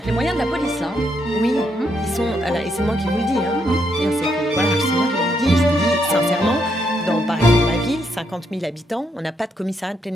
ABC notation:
X:1
M:6/8
L:1/16
Q:3/8=65
K:Bb
V:1 name="Violin section"
b2 c'2 d'2 c'2 b2 a2 | g2 f2 g2 g6 | c'2 d'2 e'2 d'2 c'2 b2 | d'2 b2 f2 a6 |
d'2 z8 z2 |]
V:2 name="Viola section"
B6 A6 | G6 B2 c2 B2 | A6 B6 | d6 c3 z3 |
[B,F]2 z8 z2 |]
V:3 name="Violin section"
z4 [Fd]2 z4 [Fd]2 | z4 [CB]2 z4 [CB]2 | z4 [EA]2 z4 [DB]2 | z4 [DB]2 z4 [Ec]2 |
[Bf]2 z8 z2 |]
V:4 name="Cello section"
B,2 C2 D2 C2 B,2 A,2 | G,2 F,2 G,2 G,6 | C2 D2 E2 D2 C2 B,2 | D2 B,2 F,2 A,6 |
D2 z8 z2 |]
V:5 name="Double bass section" clef=bass
B,,,6 D,,6 | E,,6 E,,6 | F,,6 G,,6 | F,,6 F,,6 |
B,,,2 z8 z2 |]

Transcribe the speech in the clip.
Les moyens de la police, là. hein. Oui, qui sont. et c'est moi qui vous le dis. hein. Ce que je veux dire, c'est que voilà, c'est moi qui vous le dis. Je vous dis sincèrement, dans par exemple ma ville, 50 000 habitants, on n'a pas de commissariat de plein